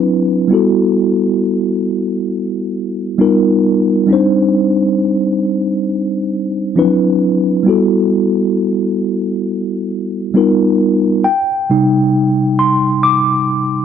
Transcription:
0.00 0.49 F#3 medium
0.00 0.49 C4 soft
0.00 0.49 D4 medium
0.00 0.50 E4 medium
0.00 0.50 B4 medium
0.48 3.13 G3 medium
0.48 3.14 B3 medium
0.48 3.15 E4 medium
0.53 3.15 F#4 medium
0.53 3.16 A4 medium
3.18 4.05 G3 medium
3.18 4.08 B3 medium
3.18 4.08 D#4 medium
3.18 4.09 F4 medium
3.18 4.09 A#4 medium
4.06 6.71 G3 medium
4.06 6.72 C4 medium
4.06 6.73 D4 medium
4.11 6.74 D#4 medium
4.11 6.75 C5 medium
6.75 6.83 F3 soft
6.75 7.66 C4 medium
6.75 7.66 D4 medium
6.75 7.65 E4 medium
6.75 7.67 B4 medium
6.82 7.69 F#3 medium
7.63 10.29 G3 medium
7.63 10.30 B3 medium
7.63 10.30 E4 soft
7.68 10.31 F#4 medium
7.68 10.32 A4 medium
10.34 11.24 G3 medium
10.34 11.24 B3 medium
10.34 11.24 D#4 medium
10.34 11.25 F4 medium
10.34 11.25 A#4 medium
11.24 12.54 G5 medium
11.70 13.85 C3 medium
11.70 13.85 G3 medium
11.70 13.85 D#4 medium
12.59 12.79 C6 medium
13.03 13.85 D6 loud

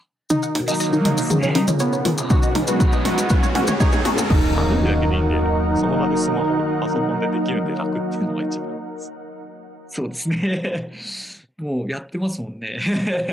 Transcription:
0.30 1.29 D#3 medium
0.30 0.42 D#4 loud
0.30 0.53 D#4 loud
0.30 1.70 D#4 medium
0.30 1.29 D#4 medium
0.30 1.29 F#4 medium
0.30 1.29 A#4 medium
0.30 closed hi-hat soft
0.30 mid tom soft
0.30 riser medium
0.30 maracas medium
0.43 1.70 A#4 medium
0.43 0.49 F#5 loud
0.43 maracas soft
0.55 0.64 D#2 medium
0.55 0.61 D#4 loud
0.55 open hi-hat loud
0.68 0.77 D#1 medium
0.68 1.29 F#3 loud
0.68 1.29 A#3 medium
0.68 0.91 D#4 medium
0.68 1.29 D#4 loud
0.68 0.74 D#5 medium
0.68 closed hi-hat soft
0.68 maracas medium
0.80 0.92 D#5 loud
0.80 closed hi-hat soft
0.80 maracas medium
0.93 1.02 D#1 medium
0.93 0.99 D#4 loud
0.93 maracas soft
1.05 1.14 D#2 medium
1.05 1.36 D#4 medium
1.05 open hi-hat loud
1.05 mid tom medium
1.18 1.27 D#1 medium
1.18 1.24 D#4 medium
1.18 closed hi-hat soft
1.18 maracas medium
1.30 2.29 C#3 medium
1.30 1.48 F3 medium
1.30 1.48 G#3 medium
1.30 2.70 C#4 medium
1.30 1.48 C#4 medium
1.30 2.29 C#4 medium
1.30 2.29 F4 medium
1.30 1.40 G#4 medium
1.30 2.29 G#4 medium
1.30 closed hi-hat soft
1.30 mid tom medium
1.30 maracas medium
1.43 1.49 C#5 medium
1.43 maracas soft
1.55 1.64 C#2 medium
1.55 1.61 C#4 loud
1.55 1.71 D#4 medium
1.55 open hi-hat loud
1.68 1.77 C#2 medium
1.68 3.70 G#4 medium
1.68 1.74 C#5 medium
1.68 closed hi-hat soft
1.68 mid tom medium
1.68 maracas medium
1.79 2.11 B3 loud
1.79 1.92 C#5 loud
1.79 closed hi-hat soft
1.79 maracas medium
1.93 2.03 C#5 medium
1.93 maracas soft
2.05 2.14 G#1 medium
2.05 2.11 F4 medium
2.05 open hi-hat loud
2.05 mid tom medium
2.18 2.27 C#2 medium
2.18 closed hi-hat soft
2.18 maracas medium
2.30 3.29 G#3 medium
2.30 3.70 B3 medium
2.30 3.29 D#4 medium
2.30 2.42 D#4 loud
2.30 2.53 F#4 loud
2.30 4.28 F#4 medium
2.30 3.29 B4 medium
2.30 kick loud
2.30 closed hi-hat soft
2.30 mid tom medium
2.30 maracas medium
2.43 2.49 D#5 loud
2.43 maracas soft
2.55 2.61 D#4 loud
2.55 open hi-hat loud
2.55 mid tom medium
2.67 2.77 G#2 medium
2.67 3.27 F#3 medium
2.67 3.27 G#3 medium
2.67 3.27 B3 medium
2.67 2.91 F#4 medium
2.67 2.74 B4 medium
2.67 closed hi-hat soft
2.67 maracas medium
2.75 4.30 F#5 medium
2.80 2.92 B4 loud
2.80 kick loud
2.80 closed hi-hat soft
2.80 mid tom medium
2.80 maracas medium
2.92 3.02 G#2 medium
2.92 2.99 D#4 loud
2.92 maracas soft
3.05 3.36 F#4 medium
3.05 open hi-hat loud
3.05 mid tom medium
3.18 3.27 G#2 medium
3.18 3.24 D#4 medium
3.18 closed hi-hat soft
3.18 maracas medium
3.29 3.42 F#3 medium
3.29 4.29 B3 medium
3.29 3.42 B3 medium
3.29 4.29 C#4 medium
3.29 3.42 C#4 loud
3.29 3.40 B4 medium
3.29 kick loud
3.29 closed hi-hat soft
3.29 mid tom medium
3.29 maracas medium
3.43 3.49 C#5 medium
3.43 mid tom medium
3.43 maracas soft
3.55 3.64 B1 medium
3.55 3.61 C#4 loud
3.55 3.71 F#4 medium
3.55 open hi-hat loud
3.55 mid tom loud
3.67 3.74 C#5 medium
3.67 closed hi-hat soft
3.67 mid tom medium
3.67 maracas medium
3.80 4.11 D#4 medium
3.80 3.92 C#5 loud
3.80 kick loud
3.80 closed hi-hat soft
3.80 mid tom loud
3.80 maracas medium
3.92 4.03 C#5 medium
3.92 mid tom medium
3.92 maracas soft
4.05 4.11 F#4 medium
4.05 open hi-hat loud
4.05 mid tom loud
4.18 closed hi-hat soft
4.18 mid tom loud
4.18 maracas medium
4.30 5.76 D#2 loud
4.30 8.75 D#3 medium
4.30 8.75 F#3 medium
4.30 8.75 A#3 medium
4.30 8.75 D#4 loud
4.30 8.75 D#4 medium
4.30 4.53 D#4 medium
4.30 8.75 D#4 medium
4.30 8.76 D#4 medium
4.30 8.75 F#4 medium
4.30 8.75 A#4 medium
4.30 kick loud
4.30 crash medium
4.30 impact medium
4.38 8.83 A#4 medium
4.46 8.91 F#5 medium

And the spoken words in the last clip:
やっぱそうなんですね。ああ。もうど誕生日だけでいいんでその場でスマホパソコンでできるんで楽っていうのが一番。そうですね。もうやってますもんね。